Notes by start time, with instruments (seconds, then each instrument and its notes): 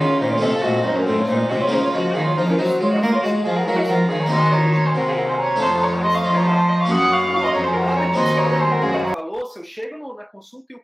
Already playing: harpsichord C#4 F4, violin F4
0.00 cello C#3, harpsichord C#3, flute C#5
0.20 cello A#2, harpsichord A#2, violin D#4, flute C5
0.32 violin F4, flute C#5
0.38 harpsichord A3 C4 F4, violin A4
0.42 harpsichord C3, cello C3, flute D#5
0.52 violin A4, flute F5
0.61 harpsichord A#2, cello A#2, violin F#4, flute D#5
0.84 harpsichord F#2, cello F#2, violin D#4, flute C5
0.95 violin C#4, flute A#4
1.05 cello A2, harpsichord A2, violin C4, flute A4
1.17 violin F4, flute C#5
1.27 cello A#2, harpsichord A#2, violin D#4, flute C5
1.49 cello C3, harpsichord C3, violin F#4, flute D#5
1.60 violin F4, flute C#5
1.67 harpsichord A#3 F4, violin D#4
1.72 harpsichord C#3, cello C#3, flute C5
1.82 violin F4, flute C#5
1.94 cello F3, harpsichord F3, violin F#4, flute D#5
2.13 cello D#3, harpsichord D#3, violin G#4, flute F5
2.24 violin F4, flute C#5
2.36 cello F3, harpsichord F3, violin D#4, flute C5
2.47 violin C#4, flute A#4
2.58 cello F#3, harpsichord F#3, violin D#4, flute C5
2.81 cello G#3, harpsichord G#3, violin F4, flute C#5
2.91 violin F#4, flute D#5
3.02 cello A#3, harpsichord A#3, violin A#4, flute F5
3.12 violin F4, flute C#5
3.23 harpsichord G#3, cello G#3, violin F#4, flute D#5
3.44 harpsichord F3, cello F3, violin G#4, flute F5
3.56 violin A#4, flute F#5
3.66 cello F#3, harpsichord F#3, violin A#4, flute F5
3.76 violin F#4, flute D#5
3.86 cello F3, harpsichord F3, violin A#4
3.90 flute F#5
4.09 cello D#3, harpsichord D#3, violin G#4, flute F5
4.19 violin C#5, flute A#5
4.26 harpsichord A#3 C4 F#4, violin D#5
4.31 harpsichord D#3, cello D#3, flute C6
4.52 violin C#5, flute A#5
4.73 violin C#5, flute A#5
4.86 violin C5, flute G#5
4.95 harpsichord C3, cello C3, violin A#4, flute F#5
5.08 violin G#4, flute F5
5.17 violin A#4, flute F#5
5.29 violin C5, flute G#5
5.39 violin C#5, flute A#5
5.56 harpsichord A3 D#4 F4
5.60 harpsichord F2, cello F2, violin C5, flute A5
5.81 violin C#5, flute A#5
6.03 violin D#5, flute C6
6.14 violin F5, flute C#6
6.24 harpsichord F3, cello F3, violin D#5, flute C6
6.37 violin C#5, flute A#5
6.47 violin C5, flute A5
6.69 violin D#5, flute C6
6.80 violin F5, flute C#6
6.85 harpsichord A#3 C#4 F#4
6.90 harpsichord F#2, cello F#2, violin F#5, flute D#6
7.12 violin F5, flute C#6
7.33 violin F5, flute C#6
7.44 violin D#5, flute C6
7.53 cello F2, harpsichord F2, violin C#5, flute A#5
7.63 violin C5, flute G#5
7.73 violin A#4, flute F#5
7.85 violin C5, flute G#5
7.96 violin C#5, flute A#5
8.14 harpsichord C4 D#4 F#4, violin D#5, flute C6
8.18 harpsichord D#2, cello D#2
8.38 violin C#5, flute A#5
8.60 violin C5, flute G#5
8.72 violin A#4, flute F#5
8.82 harpsichord F#2, cello F#2, violin G#4, flute F5
8.92 violin F#4, flute D#5
9.04 violin C#5, flute A#5